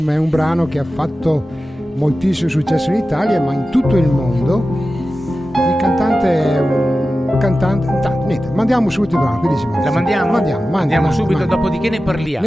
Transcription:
grand piano
0.34 F2
0.64 C3
0.91 G#3
1.20 C4
1.50 C3
1.78 G#3
2.09 F2
2.38 G#3
2.67 C4 C5 G5
2.97 G#3
3.26 F3 G#4 F5
3.55 G#3
3.83 C2 F4 C5
4.12 F3
4.41 G3
4.70 F3
4.99 C3
5.28 F3
5.55 F2 C5 G#5
5.83 C4 A#4 G5
6.10 G#4 F5
6.15 G#3
6.40 G4 D#5
6.44 C4
6.56 F4 C#5
6.70 F4 C5
6.74 G#3
7.03 C4
7.28 G4 E5
7.33 C2
7.63 E3
7.88 C5 G5
7.93 G3
8.24 E3
8.56 C3
8.87 E3
9.13 F2 F5 C6
9.45 G#3 C#5 A#5
9.74 C4 C5 G#5
10.05 G#3 A#4 G5
10.20 G#4 F5
10.34 F3 G#4 D#5
10.65 G#3
10.92 D#2 A#4 G5
11.23 G3
11.49 A#3 D#5 A#5
11.79 G3
12.06 D#3

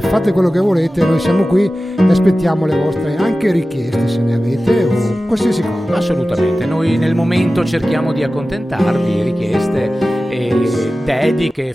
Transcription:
nylon-string guitar
0.03 C#3 E4 G4 A#4
1.00 B3 D#4 A#4 C#5
1.24 D#4 A#4 C#5
1.98 F#3 D#4 A#4 C#5
2.71 C#4 G4 A#4
2.96 D#3
3.19 C#4 G4 A#4
3.92 A#2 C#4 G4 A#4
4.67 B3 F#4 A#4
4.91 G#3
5.39 B3 F#4 A#4
5.63 A3 D#4
5.88 F3
6.37 A3 D#4 F#4
6.61 E3 G#3 C#4
6.86 A#2
7.36 E3 G#3 C#4
7.82 C3 E3 A#3 C#4
8.79 F3 G#3 D#4 G4
9.53 G#3 D#4 G4
9.76 C3
10.01 G#3 D#4 G4
10.50 A#3 C#4 F#4
10.74 D#3
11.22 A#3 C#4 F#4

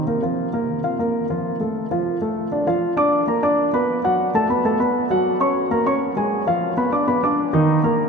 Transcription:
grand piano
0.07 A#3 A#4
0.22 F3 F4
0.53 A#3 A#4
0.84 F4 F5
0.99 A#3 A#4
1.30 F3 F4
1.60 A3 A4
1.91 F3 F4
2.22 A3 A4
2.52 D4 D5
2.67 F3 F4 F5
2.97 D4 D5 D6
3.27 A#3 A#4 A#5
3.43 D4 D5 D6
3.73 B3 B4 B5
4.04 F#3 F#4 F#5
4.34 A3 A4 A5
4.49 B3 B4 B5
4.65 A3 A4 A5
4.80 B3 B4 B5
5.10 F#3 F#4 F#5
5.40 C#4 C#5 C#6
5.71 A#3 A#4 A#5
5.86 C#4 C#5 C#6
6.16 G#3 G#4 G#5
6.47 F3 F4 F5
6.77 B3 B4 B5
6.92 D4 D5 D6
7.07 B3 B4 B5
7.23 D4 D5 D6
7.53 D#3 D#4 D#5
7.83 A#3 A#4 A#5

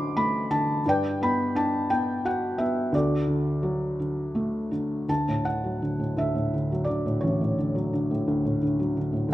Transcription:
felt piano
Already playing: A1 D3 F#3 A3 C5 F#5 A5 B5 C6 D6
0.17 A3 B5
0.51 D3 A5
0.86 G2 B4 D5 G5
1.21 B3 B5
1.55 D4 A5
1.90 B3 G5
2.25 F#4 F#5
2.58 B3 E5
2.92 D2 F#4 A4 D5
3.27 D3
3.63 F#3
4.00 D3
4.35 A3
4.71 D3
5.08 D2 A5
5.29 A2
5.45 D3 F#5
5.64 F#3
5.82 D3
6.00 A2
6.17 D2 E5
6.35 A2
6.54 D3
6.72 F#3
6.84 D5
6.89 D3
7.06 A2
7.21 A1 C#5
7.41 A2
7.58 D3
7.75 F#3
7.93 D3
8.11 A2
8.27 D2
8.45 A2
8.63 D3
8.80 F#3
8.97 D3
9.13 A2
9.29 D2

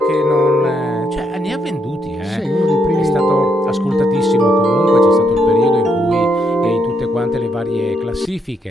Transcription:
vibraphone
Already playing: D#4 G4 A4 A#4 C5 D#5 A#5 C6 D#6
0.13 A4 A#4 A#5
0.39 G4
0.60 F3 D#4 C#5
0.65 A4 A5
2.20 G3
2.45 G4 A#4 A#5
2.68 D4 A4 A5
2.94 G4 A4 G5
3.19 D4 C5 C6
3.43 A4
3.68 G3
3.91 D#4 A#4 A#5
4.15 F4 A4 A5
4.39 D#4 D5 D6
4.64 F4 C5 C6
4.87 D#4 A#4 A#5
5.13 A#3
5.37 D4 A4 A5
5.62 D4 G4 G5
5.85 F3 F4 F5
6.11 D#4 C5 C6
6.37 D#4 G4
6.63 A#3 A#4 A#5
6.90 D4
7.16 G4
7.43 D4
7.68 G4
7.95 D4
8.21 A#3 D4 G4

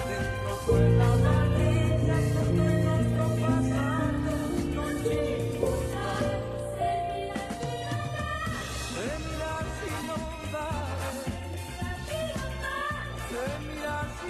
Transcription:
grand piano
Already playing: A#1 F2 C5
0.68 A#1 A#4
1.13 F2
1.57 A#2
2.03 D3
2.50 F3
2.99 A#3
3.47 C4
3.98 D4
4.49 F4
5.05 A#4
5.63 C5
6.21 D5
6.81 F5

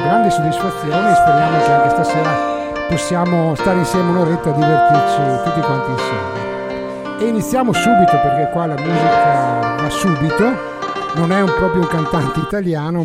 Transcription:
guzheng
Already playing: F3 F4 A#4 C5
0.60 G4
0.91 F3 F4
1.27 G4
1.37 F3 G3
1.41 A#3 C4
1.48 D4
1.52 F4 G4
1.59 A#4
2.09 C5
2.24 D5
2.76 D5
2.92 C5
3.26 C5
3.58 A#2 A#4
3.94 G4
4.35 F4
4.61 F4
4.94 G3 G4
5.46 G4
5.63 A#4
5.98 C3 C5
6.35 G3
6.70 C4
7.05 D4
7.74 F3 F5
8.08 D5
8.78 C5
8.85 D3
8.90 F3 G3
8.95 A#3 C4
9.02 D4 F4
9.09 G4 A#4 C5
9.14 C3
9.63 D5
9.78 D5
9.86 D5
9.94 D5
10.00 D5
10.07 D5
10.15 D5
10.29 C5
10.82 G4
10.88 G4
10.95 G4
11.01 G4
11.09 G4
11.16 G4
11.23 G4
11.31 G4
11.47 A#4
11.82 G4
11.90 G4
11.98 G4
12.05 G4
12.13 G4
12.20 G4
12.26 G4
12.34 G4

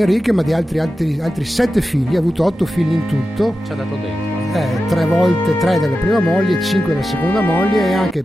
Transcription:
cello
0.01 D#2 G3 A#3 D#4
0.43 G3 A#3 D#4
0.83 G3 A#3 D#4
1.23 D#2 G3 A#3 D#4
1.65 G3 A#3 D#4
2.07 G3 A#3 D#4
2.45 G#2 G#3 C4
3.59 G#3 C4 D#4
4.81 A#4
5.95 G#3 C4 G#4
6.98 D#2 A#3 C#4 G4
8.00 F4

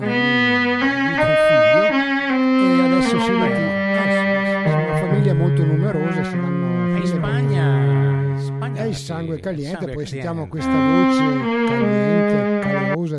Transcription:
cello
0.07 B3
0.81 C#4
1.18 D#4
1.92 C#4
2.30 C4
3.05 A#3
3.45 G3
4.65 D#3
5.09 C#3
5.90 F#3
6.33 F3
7.25 C#3
10.60 C4
11.43 A#3
11.80 G#3
12.62 G3

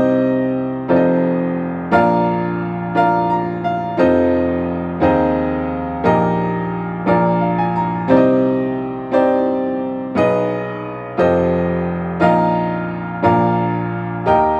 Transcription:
grand piano
Already playing: C2 C3 C4 D#4 G4 C5 D#5
0.88 F1 F2 D#4 F4 A4 C5 D5
0.96 D#5
1.91 A#1 A#2 D4 F4 A#4 D5 F5
2.95 D4 F4 A#4 D5 F5
3.30 A#5
3.64 F5
3.97 F1 F2 D#4 F4 A4 C5 D#5
5.00 D#2 D#3 C4 D#4 G#4 C5 D#5
6.04 A#1 A#2 A#3 D#4 G4 A#4 D#5
7.06 A#1 A#2 A#3 D4 F4 A#4 D5
7.41 F5
7.58 G#5
7.76 A#5
8.08 C2 C3 C4 D#4 G4 C5 D5
8.17 D#5
9.12 C4 D#4 G4 C5 D5
10.15 B1 B2 B3 D#4 G#4 B4 D#5
11.17 F1 F2 F4 G4 A4 C5 D#5
12.20 A#1 A#2 D#4 F4 A#4 D#5 F5
13.22 A#1 A#2 D4 F4 A#4 D5 F5
14.26 D#2 D#3 D#4 G4 A#4 D#5 G5

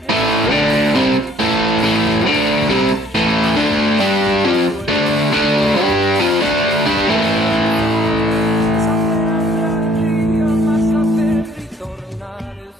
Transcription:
overdriven electric guitar
0.09 A2 E3 A3
0.51 D3 A3 D4
0.95 C3 G3 C4
1.39 A2 E3 A3
1.82 A2 E3 A3
2.26 D3 A3 D4
2.69 C3 G3 C4
3.15 A2 E3 A3
3.56 D3 A3 D4
4.00 G3 D4 G4
4.44 F3 C4 F4
4.88 D3 A3 D4
5.32 D3 A3 D4
5.76 G3 D4 G4
6.19 F3 C4 F4
6.40 D3 A3 D4
6.86 G3 D4 G4
7.07 A2 E3 A3

